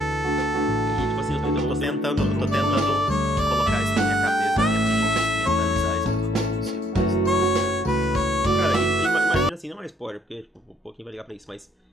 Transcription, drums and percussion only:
0.09 shaker
0.25 shaker
0.38 cross-stick, shaker
0.55 shaker
0.85 shaker
0.98 kick, shaker
1.15 shaker
1.45 shaker
1.57 cross-stick, shaker
1.75 shaker
1.88 shaker
2.04 shaker
2.17 kick, tambourine, shaker
2.34 shaker
2.47 tambourine
2.64 tambourine, shaker
2.76 snare, tambourine, shaker
2.93 shaker
3.08 tambourine
3.24 tambourine, shaker
3.37 kick, tambourine, shaker
3.54 shaker
3.67 kick, tambourine
3.83 shaker
3.96 snare, tambourine, shaker
4.14 shaker
4.26 snare, tambourine, shaker
4.43 tambourine, shaker
4.56 kick, tambourine, shaker
4.73 tambourine, shaker
4.86 tambourine, shaker
5.02 tambourine, shaker
5.15 snare, tambourine, shaker
5.33 shaker
5.46 tambourine, shaker
5.63 shaker
5.76 kick, tambourine, shaker
5.93 shaker
6.06 kick, tambourine
6.23 shaker
6.35 snare, tambourine, shaker
6.53 shaker
6.65 snare, tambourine, shaker
6.82 tambourine, shaker
6.95 kick, tambourine, shaker
7.12 shaker
7.25 tambourine
7.42 tambourine, shaker
7.55 snare, tambourine
7.72 shaker
7.85 tambourine
8.01 tambourine, shaker
8.14 kick, tambourine, shaker
8.31 shaker
8.45 kick, tambourine, shaker
8.61 shaker
8.74 snare, tambourine, shaker
8.92 shaker
9.04 tambourine, shaker
9.21 tambourine, shaker
9.34 kick, tambourine, shaker

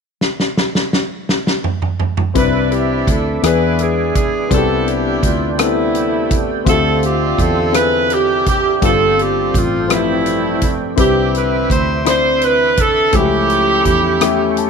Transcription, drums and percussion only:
0.21 snare
0.40 snare
0.57 snare
0.75 snare
0.93 snare
1.29 snare
1.47 snare
1.64 mid tom
1.82 mid tom
2.00 mid tom
2.17 mid tom
2.35 kick, closed hi-hat
2.72 closed hi-hat
3.07 kick, closed hi-hat
3.43 cross-stick, closed hi-hat
3.79 closed hi-hat
4.15 kick, closed hi-hat
4.51 kick, closed hi-hat
4.88 closed hi-hat
5.23 kick, closed hi-hat
5.59 cross-stick, closed hi-hat
5.95 closed hi-hat
6.31 kick, closed hi-hat
6.66 kick, closed hi-hat
7.03 closed hi-hat
7.39 kick, closed hi-hat
7.74 cross-stick, closed hi-hat
8.10 closed hi-hat
8.46 kick, closed hi-hat
8.82 kick, closed hi-hat
9.19 closed hi-hat
9.54 kick, closed hi-hat
9.90 cross-stick, closed hi-hat
10.26 closed hi-hat
10.61 kick, closed hi-hat
10.97 kick, closed hi-hat
11.35 closed hi-hat
11.70 kick, closed hi-hat
12.06 cross-stick, closed hi-hat
12.41 closed hi-hat
12.77 kick, closed hi-hat
13.13 kick, closed hi-hat
13.50 closed hi-hat
13.85 kick, closed hi-hat
14.21 cross-stick, closed hi-hat
14.57 closed hi-hat

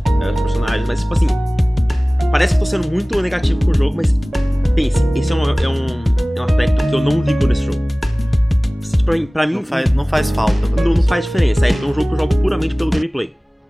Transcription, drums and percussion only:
0.06 kick, closed hi-hat, shaker
0.23 shaker
0.36 closed hi-hat, low conga, shaker
0.55 closed hi-hat, shaker
0.67 cross-stick, closed hi-hat, shaker
0.85 closed hi-hat, shaker
0.98 closed hi-hat, high conga, low conga, shaker
1.16 kick, closed hi-hat, shaker
1.29 closed hi-hat, high conga, shaker
1.46 shaker
1.59 kick, closed hi-hat, shaker
1.77 kick, closed hi-hat, high conga, shaker
1.90 cross-stick, closed hi-hat, shaker
2.08 shaker
2.21 closed hi-hat, high conga, low conga, shaker
2.39 closed hi-hat, shaker
2.51 kick, closed hi-hat, shaker
2.69 shaker
2.81 closed hi-hat, low conga, shaker
3.00 closed hi-hat, shaker
3.13 cross-stick, closed hi-hat, shaker
3.30 closed hi-hat, shaker
3.43 kick, closed hi-hat, high conga, low conga, shaker
3.61 kick, closed hi-hat, shaker
3.74 kick, closed hi-hat, high conga, shaker
3.91 shaker
4.04 kick, closed hi-hat, shaker
4.22 closed hi-hat, high conga, shaker
4.34 cross-stick, closed hi-hat, shaker
4.52 shaker
4.65 kick, closed hi-hat, high conga, low conga, shaker
4.83 closed hi-hat, shaker
4.95 kick, closed hi-hat, shaker
5.13 shaker
5.25 closed hi-hat, low conga, shaker
5.44 closed hi-hat, shaker
5.56 cross-stick, closed hi-hat, shaker
5.73 closed hi-hat, shaker
5.88 closed hi-hat, high conga, low conga, shaker
6.05 kick, closed hi-hat, shaker
6.18 closed hi-hat, high conga, shaker
6.36 shaker
6.49 kick, closed hi-hat, shaker
6.67 kick, closed hi-hat, high conga, shaker
6.79 cross-stick, closed hi-hat, shaker
6.97 shaker
7.10 closed hi-hat, high conga, low conga, shaker
7.29 closed hi-hat, shaker
7.41 kick, closed hi-hat, shaker
7.58 closed hi-hat, shaker
7.70 closed hi-hat, low conga, shaker
7.89 closed hi-hat, shaker
8.02 cross-stick, closed hi-hat, shaker
8.19 closed hi-hat, high conga, shaker
8.33 kick, closed hi-hat, high conga, low conga, shaker
8.51 kick, closed hi-hat, shaker
8.64 closed hi-hat, high conga, shaker
8.81 closed hi-hat, shaker
8.94 kick, closed hi-hat, shaker
9.12 closed hi-hat, high conga, shaker
9.86 kick, closed hi-hat, shaker
10.03 shaker
10.15 closed hi-hat, low conga, shaker
10.34 closed hi-hat, shaker
10.47 snare, closed hi-hat, shaker
10.64 closed hi-hat, high conga, shaker
10.78 closed hi-hat, high conga, low conga, shaker
10.95 kick, closed hi-hat, shaker
11.08 closed hi-hat, shaker
11.26 shaker
11.38 kick, closed hi-hat, shaker
11.57 kick, closed hi-hat, high conga, shaker
11.69 snare, closed hi-hat, shaker
11.87 shaker
12.00 closed hi-hat, low conga, shaker
12.19 closed hi-hat, shaker
12.31 kick, closed hi-hat, shaker
12.48 shaker
12.60 closed hi-hat, low conga, shaker
12.79 closed hi-hat, shaker
12.92 snare, closed hi-hat, shaker

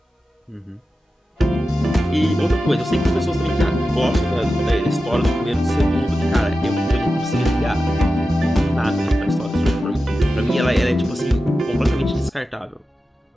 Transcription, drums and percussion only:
1.41 kick, closed hi-hat, muted conga, low conga
1.55 high conga
1.68 open hi-hat
1.81 high conga
1.94 kick, snare, clap, closed hi-hat, muted conga
2.10 muted conga
2.22 open hi-hat, high conga, low conga
2.50 kick, closed hi-hat, muted conga
2.65 muted conga
2.79 open hi-hat
2.91 high conga
3.03 kick, snare, clap, closed hi-hat, muted conga, high conga
3.19 muted conga
3.34 open hi-hat
3.47 low conga
3.58 kick, closed hi-hat, low conga
3.74 muted conga, high conga
3.88 open hi-hat
4.01 high conga
4.14 kick, snare, clap, closed hi-hat, muted conga
4.30 muted conga
4.42 open hi-hat, low conga
4.69 kick, closed hi-hat, muted conga
4.85 muted conga
4.98 open hi-hat
5.12 high conga
5.24 kick, snare, clap, closed hi-hat, high conga
5.53 open hi-hat
5.68 low conga
5.80 kick, closed hi-hat, low conga
5.95 muted conga, high conga
6.08 open hi-hat
6.23 high conga
6.34 kick, snare, clap, closed hi-hat, muted conga
6.62 open hi-hat, high conga, low conga
6.90 kick, closed hi-hat
7.07 muted conga
7.19 open hi-hat
7.33 snare, high conga
7.45 kick, snare, clap, closed hi-hat, muted conga, high conga
7.61 muted conga
7.74 open hi-hat
7.89 low conga
8.01 kick, closed hi-hat, muted conga, low conga
8.17 muted conga, high conga
8.29 open hi-hat
8.44 high conga
8.56 kick, snare, clap, closed hi-hat
8.73 muted conga
8.84 open hi-hat, low conga
9.11 kick, closed hi-hat
9.29 muted conga
9.40 open hi-hat
9.56 high conga
9.66 kick, snare, clap, closed hi-hat, high conga
9.95 open hi-hat
10.11 low conga
10.22 kick, crash, muted conga
10.38 high conga
10.50 open hi-hat
10.64 high conga
10.77 kick, snare, clap, closed hi-hat, muted conga
11.04 open hi-hat, high conga, low conga
11.31 kick, closed hi-hat, muted conga, high conga
11.47 muted conga
11.59 open hi-hat
11.73 high conga
11.86 kick, snare, clap, closed hi-hat, muted conga, high conga
12.01 muted conga
12.14 open hi-hat

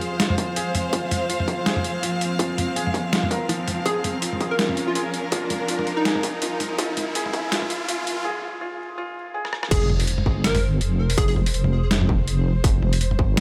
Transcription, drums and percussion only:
0.01 closed hi-hat
0.20 snare, closed hi-hat
0.30 mid tom
0.38 kick, closed hi-hat
0.56 closed hi-hat
0.75 closed hi-hat, mid tom
0.93 kick, closed hi-hat
1.11 closed hi-hat, mid tom
1.30 closed hi-hat
1.40 mid tom
1.48 kick, closed hi-hat
1.66 snare, closed hi-hat
1.76 mid tom
1.84 closed hi-hat
2.03 closed hi-hat
2.21 closed hi-hat
2.39 kick, closed hi-hat
2.58 closed hi-hat, mid tom
2.76 closed hi-hat
2.87 mid tom
2.94 kick, closed hi-hat
3.13 snare, closed hi-hat
3.23 mid tom
3.31 kick, closed hi-hat
3.49 closed hi-hat
3.68 closed hi-hat, mid tom
3.86 kick, closed hi-hat
4.04 closed hi-hat, mid tom
4.22 closed hi-hat
4.33 mid tom
4.41 kick, closed hi-hat
4.59 snare, closed hi-hat
4.69 mid tom
4.77 closed hi-hat
4.95 closed hi-hat
5.14 closed hi-hat
5.32 kick, closed hi-hat
5.50 closed hi-hat, mid tom
5.68 closed hi-hat
5.79 mid tom
5.87 closed hi-hat
6.05 snare, closed hi-hat
6.15 mid tom
6.23 kick, closed hi-hat
6.42 closed hi-hat
6.60 closed hi-hat, mid tom
6.79 kick, closed hi-hat
6.97 closed hi-hat, mid tom
7.15 closed hi-hat
7.26 mid tom
7.33 kick, closed hi-hat
7.52 snare, closed hi-hat
7.62 mid tom
7.70 closed hi-hat
7.89 closed hi-hat
8.07 closed hi-hat
9.45 cross-stick
9.53 cross-stick
9.63 cross-stick
9.71 kick, closed hi-hat, crash
9.89 mid tom
10.00 open hi-hat
10.07 closed hi-hat
10.18 mid tom
10.26 kick
10.44 snare, closed hi-hat
10.55 mid tom, open hi-hat
10.81 closed hi-hat
11.10 open hi-hat
11.18 kick, closed hi-hat
11.28 open hi-hat
11.36 mid tom
11.46 open hi-hat
11.54 closed hi-hat
11.64 mid tom
11.91 snare, closed hi-hat
12.01 mid tom
12.09 kick
12.28 closed hi-hat
12.64 kick, closed hi-hat
12.82 mid tom
12.93 open hi-hat
13.01 closed hi-hat
13.11 mid tom
13.19 kick

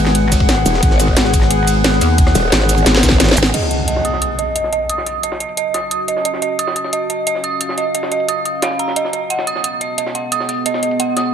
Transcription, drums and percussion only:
0.06 snare, ride
0.15 closed hi-hat, ride
0.32 kick, snare, closed hi-hat, ride, cabasa
0.40 kick, cross-stick
0.49 snare, closed hi-hat, ride
0.57 cross-stick
0.66 closed hi-hat, ride, cabasa
0.74 snare
0.83 kick, closed hi-hat, ride
0.91 snare
1.00 closed hi-hat, ride, cabasa
1.08 kick
1.17 snare, closed hi-hat, ride
1.25 snare
1.34 kick, closed hi-hat, ride, cabasa
1.42 snare
1.50 cross-stick, closed hi-hat, ride
1.67 closed hi-hat, ride, cabasa
1.84 snare, closed hi-hat, ride
1.93 snare
2.01 cross-stick, closed hi-hat, ride, cabasa
2.18 kick, closed hi-hat, ride
2.27 cross-stick, snare
2.35 closed hi-hat, open hi-hat, ride, cabasa
2.52 snare, closed hi-hat, ride
2.61 snare
2.69 closed hi-hat, ride, cabasa
2.78 ride, cabasa
2.86 snare, closed hi-hat, ride
2.95 snare, ride
2.97 snare
3.03 kick, snare, closed hi-hat, ride, cabasa
3.09 kick, snare
3.12 snare
3.20 snare, closed hi-hat, ride
3.24 snare, ride
3.28 snare, ride
3.31 snare, ride
3.37 closed hi-hat, ride, cabasa
3.43 snare, cabasa
3.45 snare
3.54 closed hi-hat, crash, ride
3.62 snare
3.71 closed hi-hat, ride
3.88 closed hi-hat, ride
3.96 snare
4.05 closed hi-hat, ride
4.13 snare
4.22 closed hi-hat, ride
4.39 closed hi-hat, ride
4.56 closed hi-hat, ride
4.64 snare
4.73 closed hi-hat, ride
4.89 closed hi-hat, ride
4.98 snare
5.06 closed hi-hat, open hi-hat
5.23 closed hi-hat, ride
5.32 snare
5.40 closed hi-hat, ride
5.49 ride
5.57 closed hi-hat, ride
5.74 snare, closed hi-hat, ride
5.91 closed hi-hat, ride
6.08 closed hi-hat, ride
6.17 snare
6.25 closed hi-hat, ride
6.34 snare
6.42 closed hi-hat, ride
6.59 closed hi-hat, ride
6.67 snare
6.76 closed hi-hat, ride
6.84 snare
6.93 closed hi-hat, ride
7.10 closed hi-hat, ride
7.27 closed hi-hat, ride
7.35 snare
7.44 closed hi-hat, ride
7.61 closed hi-hat, ride
7.69 snare
7.78 closed hi-hat, open hi-hat
7.95 closed hi-hat, ride
8.03 snare
8.12 closed hi-hat, ride
8.20 ride
8.28 closed hi-hat, ride
8.45 closed hi-hat, ride
8.62 snare, closed hi-hat, ride
8.71 snare
8.79 closed hi-hat, ride
8.88 snare
8.96 closed hi-hat, ride
9.05 snare
9.13 closed hi-hat, ride
9.30 closed hi-hat, ride
9.39 snare
9.47 closed hi-hat, ride
9.56 snare
9.64 closed hi-hat, ride
9.81 closed hi-hat, ride
9.98 closed hi-hat, ride
10.06 snare
10.15 closed hi-hat, ride
10.32 closed hi-hat, ride
10.40 snare
10.49 closed hi-hat, open hi-hat
10.66 closed hi-hat, ride
10.74 snare
10.83 closed hi-hat, ride
10.91 ride
11.00 closed hi-hat, ride
11.17 snare, closed hi-hat, ride

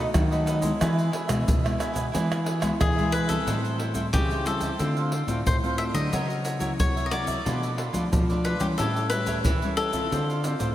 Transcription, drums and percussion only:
0.14 pandeiro, tamborim, shaker, surdo
0.32 pandeiro, shaker
0.47 pandeiro, shaker
0.62 pandeiro, shaker, surdo
0.81 pandeiro, tamborim, shaker, surdo
0.99 pandeiro, shaker
1.13 pandeiro
1.29 pandeiro, tamborim, shaker, surdo
1.48 pandeiro, shaker, surdo
1.66 pandeiro, tamborim, shaker
1.80 pandeiro, tamborim, shaker
1.96 pandeiro, shaker, surdo
2.15 pandeiro, shaker, surdo
2.32 pandeiro, tamborim, shaker
2.46 pandeiro
2.62 pandeiro, tamborim, shaker, surdo
2.81 pandeiro, tamborim, shaker, surdo
2.99 pandeiro, shaker, surdo
3.13 pandeiro, shaker
3.29 pandeiro, shaker, surdo
3.47 pandeiro, shaker, surdo
3.65 pandeiro, shaker
3.79 pandeiro
3.95 pandeiro, shaker, surdo
4.13 pandeiro, shaker, surdo
4.31 pandeiro, shaker
4.46 pandeiro, shaker
4.61 pandeiro, shaker, surdo
4.79 pandeiro, shaker, surdo
4.97 pandeiro, shaker
5.12 pandeiro
5.28 pandeiro, shaker, surdo
5.46 pandeiro, shaker, surdo
5.64 pandeiro, shaker
5.79 pandeiro
5.95 pandeiro, shaker, surdo
6.13 pandeiro, shaker, surdo
6.30 pandeiro, shaker
6.45 pandeiro, shaker
6.60 pandeiro, shaker, surdo
6.79 pandeiro, shaker, surdo
6.97 pandeiro, shaker
7.12 pandeiro, shaker
7.27 pandeiro, shaker, surdo
7.46 pandeiro, shaker, surdo
7.63 pandeiro, shaker
7.78 pandeiro
7.94 pandeiro, shaker, surdo
8.13 pandeiro, shaker, surdo
8.30 pandeiro, shaker, surdo
8.44 pandeiro
8.60 pandeiro, shaker, surdo
8.79 pandeiro, shaker, surdo
8.96 pandeiro, shaker
9.11 pandeiro, shaker
9.26 pandeiro, shaker, surdo
9.44 pandeiro, shaker, surdo
9.62 pandeiro, shaker
9.77 pandeiro
9.93 pandeiro, shaker, surdo
10.12 pandeiro, shaker, surdo
10.30 pandeiro, shaker
10.44 pandeiro, shaker
10.60 pandeiro, shaker, surdo

